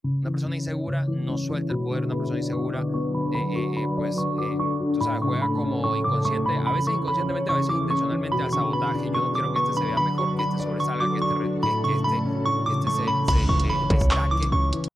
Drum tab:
CC |----------------|----------------|----------------|----------------|
HH |----------------|----------------|----------------|----------------|
CP |----------------|----------------|----------------|----------------|
BD |----------------|----------------|----------------|----------------|

CC |----------------|----------------|----------------|----------------|
HH |----------------|----------------|----------------|----------------|
CP |----------------|----------------|----------------|----------------|
BD |----------------|----------------|----------------|----------------|

CC |x---------------|
HH |x--x--x-x--x--xx|
CP |--------x-------|
BD |o-----oo--------|